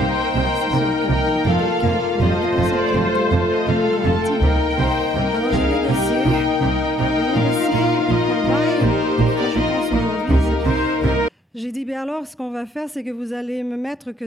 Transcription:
Already playing: A#3 D#4 C5
0.00 D#4 A#4 G5
0.35 C2 C3 D#4 A#4
0.72 C2 C3 D#4 A#4
1.09 C2 C3 D#4 A#4 G5
1.46 F1 F2 F4 A4 F5
1.83 F1 F2 A#3 F4 A4
2.20 F1 F2 A3 F4 A4 C5 D#5
2.58 F1 F2 F4 A4
2.77 D5
2.94 F1 F2 F4 A4 C5
3.32 F1 F2 F4 A4
3.51 D#5
3.68 F1 F2 F4 A4 F5
4.04 F1 F2 F4 A4 A5
4.24 G5
4.41 C2 C3 A#3 D#4 A#4, taiko
4.76 C2 C3 D#4 A#4 C5
5.13 C2 C3 D#4 A#4
5.49 C2 C3 D#4 A#4 F5, taiko
5.54 G#4
5.85 C2 C3 D#4 A#4 G5
5.91 G4
6.24 C2 C3 D#4 A#4
6.61 C2 C3 D#4 A#4
6.98 C2 C3 D#4 A#4 G5
7.35 A#1 A#2 D#4 F4 A#4 F5
7.72 A#1 A#2 D#4 A#4
8.08 A#1 A#2 D#4 A#4 D#5
8.45 A#1 A#2 D#4 A#4
8.64 D5
8.81 A#1 A#2 D#4 G4 A#4 C5
9.19 A#1 A#2 D#4 A#4
9.37 D5
9.55 A#1 A#2 D#4 F4 A#4 D#5
9.92 A#1 A#2 D#4 A#4
10.29 C2 C3 A#3 D#4 G4 A#4, taiko
10.65 C2 C3 D#4 A#4 C5
11.02 C2 C3 D#4 A#4

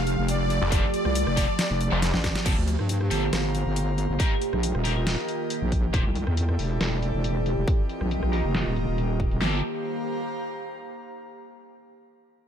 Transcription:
Already playing: F1 F3 A3 G4 F5
0.07 closed hi-hat
0.18 F1
0.28 D5, closed hi-hat
0.50 closed hi-hat
0.62 F1
0.72 F4 G4 A4, kick, closed hi-hat
0.94 D5, closed hi-hat
1.05 C2, cross-stick
1.15 closed hi-hat
1.27 F1, cross-stick
1.37 F4 G4 A4, kick, open hi-hat
1.59 snare, closed hi-hat
1.70 F1
1.81 closed hi-hat
1.92 F1 F4 G4 A4
2.02 snare, closed hi-hat
2.14 A1, snare
2.24 kick, snare, closed hi-hat
2.36 snare, closed hi-hat
2.46 G1 A#2 A3 A#3 G4 A4, kick, closed hi-hat, crash
2.55 D2 C5
2.68 closed hi-hat
2.79 G2, cross-stick
2.85 F5, closed hi-hat
2.96 A#5
3.01 cross-stick
3.11 G1 A#3 G4 A4, open hi-hat
3.33 G1, cross-stick, snare, closed hi-hat
3.55 closed hi-hat
3.66 G1
3.76 closed hi-hat
3.98 closed hi-hat
4.09 G1
4.19 D#3 A#3 D#4 F4 G4 A#4, kick, closed hi-hat
4.30 D#5 G5
4.40 A#4, closed hi-hat
4.53 A#1, cross-stick
4.63 closed hi-hat
4.75 D#1, cross-stick
4.85 D#4 G4 A#4, open hi-hat
5.07 snare, closed hi-hat
5.28 closed hi-hat
5.50 closed hi-hat
5.62 A#1
5.72 kick, closed hi-hat
5.93 E1 E3 C4 E4 G4 C5, kick, closed hi-hat
6.03 C2 A4
6.15 closed hi-hat
6.27 E2 D5, cross-stick
6.37 closed hi-hat
6.49 cross-stick
6.59 E1, open hi-hat
6.81 E1, cross-stick, snare, closed hi-hat
7.02 closed hi-hat
7.14 E1
7.24 closed hi-hat
7.46 closed hi-hat
7.57 E1
7.67 D#3 A#3 F4, kick, closed hi-hat
7.73 D#5
7.89 A#4, closed hi-hat
8.01 A#1, cross-stick
8.11 closed hi-hat
8.23 A#1, cross-stick
8.32 D#4 G4 A#4, open hi-hat
8.44 F1
8.55 snare, closed hi-hat
8.66 D#1
8.76 closed hi-hat
8.88 D#1
8.98 closed hi-hat
9.20 kick, closed hi-hat
9.31 D#1, closed hi-hat
9.41 G1 A#3 G4 A4, snare
9.48 C5
9.55 F5
9.61 A#5

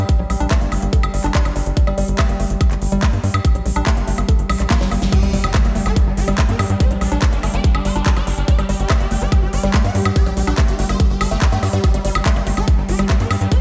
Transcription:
Already playing: G3
0.09 kick, closed hi-hat
0.19 A#1 F#3
0.30 A#1 G3, open hi-hat, high woodblock
0.40 A#1 D4, closed hi-hat
0.51 A3, kick, clap, closed hi-hat
0.61 G1 A#3, closed hi-hat
0.72 G1 A3, open hi-hat, high woodblock
0.82 G1 A#3, closed hi-hat
0.93 A4, kick, closed hi-hat
1.03 G1, closed hi-hat, high woodblock
1.14 G1 G3, open hi-hat
1.24 G1 D4, clap, closed hi-hat
1.35 G3, kick, clap, closed hi-hat
1.45 G1 F#3, closed hi-hat, high woodblock
1.56 G1 G3, open hi-hat
1.66 G1, closed hi-hat
1.77 G3, kick, closed hi-hat
1.87 G1 G3, high woodblock
1.98 G1 G3, open hi-hat
2.08 G1, closed hi-hat
2.19 A3, kick, clap, closed hi-hat, high woodblock
2.29 G1 A#3, closed hi-hat
2.40 G1 A3, open hi-hat
2.50 G1, closed hi-hat
2.61 kick, closed hi-hat, high woodblock
2.71 G1, clap, closed hi-hat
2.82 G1, open hi-hat
2.92 G1 G3, closed hi-hat
3.03 A3, kick, clap, closed hi-hat, high woodblock
3.13 G2 A#3, closed hi-hat
3.24 G2 G3, open hi-hat
3.34 G2, closed hi-hat, high woodblock
3.45 kick, closed hi-hat
3.55 A#1 F#3, closed hi-hat
3.66 A#1 G3, open hi-hat
3.76 A#1 D4, closed hi-hat, high woodblock
3.87 A3, kick, clap, closed hi-hat
3.97 G1 A#3, closed hi-hat
4.08 G1 A3, open hi-hat
4.18 G1 A#3, closed hi-hat, high woodblock
4.29 A4, kick, closed hi-hat
4.39 G1, closed hi-hat
4.50 A#1 G3, open hi-hat, high woodblock
4.60 A#1 G3, clap, closed hi-hat
4.70 A#3, kick, snare, clap, closed hi-hat
4.81 G1 F#3, snare, closed hi-hat
4.91 G1 A#3, open hi-hat, high woodblock
5.02 G1, snare, closed hi-hat
5.12 G3 G4, kick, closed hi-hat, crash, impact, high woodblock
5.23 G1 G3, closed hi-hat
5.33 G1 G3, open hi-hat
5.44 G1 G3, closed hi-hat, high woodblock
5.54 A3, kick, clap, closed hi-hat
5.65 G1 G3 A#3, closed hi-hat
5.75 G1 G3 A3, open hi-hat
5.86 G1 A4, closed hi-hat, high woodblock
5.96 G3, kick, closed hi-hat
6.07 G1 G3
6.17 G1 G4, open hi-hat
6.28 G1 G3, closed hi-hat, high woodblock
6.38 G3 A3, kick, clap, closed hi-hat
6.49 G2 A#3 A#4, closed hi-hat
6.59 G2 G3, open hi-hat, high woodblock
6.70 G2 G3, closed hi-hat
6.80 C5, kick, closed hi-hat
6.91 A#1 F#3 D4, closed hi-hat
7.01 A#1 G3 D4, open hi-hat, high woodblock
7.12 A#1 D4, closed hi-hat
7.22 A3, kick, clap, closed hi-hat
7.33 G1 A#3 D4, closed hi-hat
7.43 G1 A3 D4, open hi-hat, high woodblock
7.54 G1 A#3 D5, closed hi-hat
7.64 D4 A4, kick, closed hi-hat
7.75 G1 D4, high woodblock
7.85 G1 G3 C5, open hi-hat
7.96 G1 D4, closed hi-hat
8.06 G3 D4, kick, clap, closed hi-hat
8.17 G1 F#3 D5, closed hi-hat, high woodblock
8.27 G1 G3 D4, open hi-hat
8.38 G1 D4, closed hi-hat
8.48 G3 D5, kick, closed hi-hat
8.59 G1 G3 G4, closed hi-hat, high woodblock
8.69 G1 G3 G4, open hi-hat
8.80 G1 G4, closed hi-hat
8.90 A3, kick, clap, closed hi-hat, high woodblock
9.01 G1 A#3 G4, closed hi-hat
9.11 G1 A3 G4, open hi-hat
9.21 G1 D5, closed hi-hat
9.32 G4, kick, closed hi-hat, high woodblock
9.42 G1 G4
9.53 G1 D5, open hi-hat
9.63 G1 G3 G4, closed hi-hat
9.74 A3 G4, kick, clap, closed hi-hat, high woodblock
9.84 G2 A#3 F#5, closed hi-hat
9.95 G2 G3 G4, open hi-hat
10.05 G2 G4, closed hi-hat, high woodblock
10.16 D5, kick, closed hi-hat
10.26 A#1 F#3 G4, closed hi-hat
10.37 A#1 G3 G4, open hi-hat
10.47 A#1 D4 G4, closed hi-hat, high woodblock
10.58 A3, kick, clap, closed hi-hat
10.68 G1 A#3 G4, closed hi-hat
10.79 G1 A3 G4, open hi-hat
10.89 G1 A#3 C5, closed hi-hat, high woodblock
11.00 G4 A4, kick, closed hi-hat
11.10 G1 G4
11.21 G1 G4 A4, open hi-hat, high woodblock
11.31 G1 A3 G4, closed hi-hat
11.42 G3 G4, kick, clap, closed hi-hat
11.52 G2 A3 G4, closed hi-hat
11.63 G2 G3 G4, open hi-hat, high woodblock
11.73 G2 G3 G4, closed hi-hat
11.84 G3 G4, kick, closed hi-hat, high woodblock
11.94 G1 G3, closed hi-hat
12.05 G1 G3, open hi-hat
12.15 G1 G3, closed hi-hat, high woodblock
12.26 A3, kick, clap, closed hi-hat
12.36 G1 G3 A#3, closed hi-hat
12.47 G1 G3 A3, open hi-hat
12.57 G1 A4, closed hi-hat, high woodblock
12.68 G3, kick, closed hi-hat
12.78 G1 G3
12.89 G1 G4, open hi-hat
12.99 G1 G3, closed hi-hat, high woodblock
13.10 G3 A3, kick, clap, closed hi-hat
13.20 G2 A#3 A#4, closed hi-hat
13.31 G2 G3, open hi-hat, high woodblock
13.41 G2 G3, closed hi-hat
13.52 C5, kick, closed hi-hat

